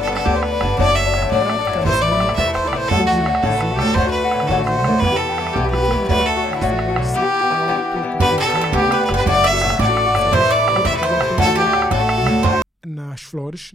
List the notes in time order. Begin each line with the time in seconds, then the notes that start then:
Already playing: G1
0.00 D3 B3 A4
0.07 G2 D3 B3 D4, bodhran
0.14 A4, bodhran
0.25 D2 G2 D3 B3 D4 G4, bodhran
0.34 D3 B3 D4 C5
0.42 B4, bodhran
0.52 D3 B3 D4
0.61 G1 G2 D3 B3 D4, bodhran
0.78 F#1 A2 F#3 A3 D4 D5, bodhran
0.88 F#3 A3 D4
0.95 E5
1.06 F#3 A3 D4
1.14 A2 F#3 A3 D4, bodhran
1.22 bodhran
1.31 A1 A2 F#3 A3 D4 D5, bodhran
1.41 F#3 A3 D4
1.50 bodhran
1.59 F#3 A3 D4
1.67 F#1 A2 F#3 A3 D4, bodhran
1.84 A1 C3 E3 A3 E4 C5, bodhran
1.93 E3 A3 E4
2.02 D5
2.11 E3 A3 E4
2.20 C3 E3 A3 E4, bodhran
2.29 bodhran
2.36 E2 C3 E3 A3 E4 E5, bodhran
2.47 E3 A3 E4
2.53 C5, bodhran
2.64 E3 A3 E4 D5
2.73 A1 C3 E3 A3 E4 C5, bodhran
2.88 D2 A2 D3 A3 F#4 A4, bodhran
2.99 D3 A3 F#4
3.07 F#4
3.18 D3 A3 F#4
3.26 A2 D3 A3 F#4, bodhran
3.35 bodhran
3.43 A1 A2 D3 A3 F#4 A4, bodhran
3.53 D3 A3 F#4
3.57 A4 B4, bodhran
3.71 D3 A3 F#4
3.76 D2 A2 G4 A4, bodhran
3.80 D3 A3 F#4
3.94 D2 A2 D3 A3 C5, bodhran
3.98 F#4
4.06 D3 A3 F#4
4.11 B4
4.24 D3 A3 F#4
4.31 A2 D3 A3 F#4, bodhran
4.40 bodhran
4.47 A1 A2 D3 A4, bodhran
4.51 A3 F#4
4.58 D3 A3 F#4
4.65 C5, bodhran
4.77 D3 A3 F#4
4.84 D2 A2 D3 A3 F#4, bodhran
4.99 E2 G2 B4, bodhran
5.04 E3 B3 G4
5.12 E3 B3 G4
5.16 A4
5.29 E3 B3 G4
5.38 G2 E3 B3 G4, bodhran
5.47 bodhran
5.53 B1 G2 E3 B3 G4, bodhran
5.57 G4
5.64 E3 B3 G4
5.70 B4, bodhran
5.82 E3 B3 G4
5.91 E2 G2 E3 B3 G4, bodhran
6.07 D2 A2 D3 A3 F#4 B4, bodhran
6.19 D3 A3 F#4
6.26 A4
6.36 D3 A3 F#4
6.44 A2 D3 A3 F#4
6.53 E4, bodhran
6.62 A1 A2 D3 A3 F#4, bodhran
6.71 D3 A3 F#4
6.79 bodhran
6.88 D3 A3 F#4
6.96 B1 A2 D3 A3 F#4, bodhran
7.14 G2 E3 B3 G4
7.22 E3 B3 G4
7.41 E3 B3 G4
7.50 G2 E3 B3 G4
7.68 G2 E3 B3 G4
7.76 E3 B3 G4
7.94 E3 B3 G4
8.02 G2 E3 B3 G4
8.20 G1 G2 D3 B3 G4 B4, bodhran
8.29 D3 B3 G4
8.38 A4
8.46 D3 B3 G4 A4
8.55 G2 D3 B3 G4, bodhran
8.61 A4, bodhran
8.72 D2 G2 D3 B3 G4, bodhran
8.81 D3 B3 G4
8.91 B4, bodhran
8.99 D3 B3 G4
9.05 G2 B4, bodhran
9.09 G1 D3 B3 G4
9.14 B4
9.26 F#1 A2 D3 A3 F#4 D5, bodhran
9.36 D3 A3 F#4
9.44 E5
9.52 D3 A3 F#4
9.61 A2 D3 A3 F#4, bodhran
9.70 bodhran
9.79 A1 A2 D3 A3 F#4 D5, bodhran
9.88 D3 A3 F#4
9.97 bodhran
10.06 D3 A3 F#4
10.14 F#1 A2 D3 A3 F#4, bodhran
10.32 A1 C3 E3 A3 E4 C5, bodhran
10.41 E3 A3 E4
10.50 D5
10.59 E3 A3 E4
10.67 C3 E3 A3 E4, bodhran
10.76 bodhran
10.85 E2 C3 E3 A3 E4 E5, bodhran
10.93 E3 A3 E4 B4
11.03 C5, bodhran
11.12 E3 A3 E4
11.20 A1 C3 E3 A3 E4, bodhran
11.38 D2 A2 D3 A3 F#4 A4, bodhran
11.47 D3 A3 F#4
11.56 G4
11.65 D3 A3 F#4
11.73 A2 D3 A3 F#4, bodhran
11.82 bodhran
11.91 A1 A2 D3 A3 F#4 A4, bodhran
12.00 D3 A3 F#4
12.09 bodhran
12.17 D3 A3 F#4
12.26 D2 A2 D3 A3 F#4, bodhran
12.43 D2 A2 D3 A3 F#4 C5, bodhran
12.53 D3 A3 F#4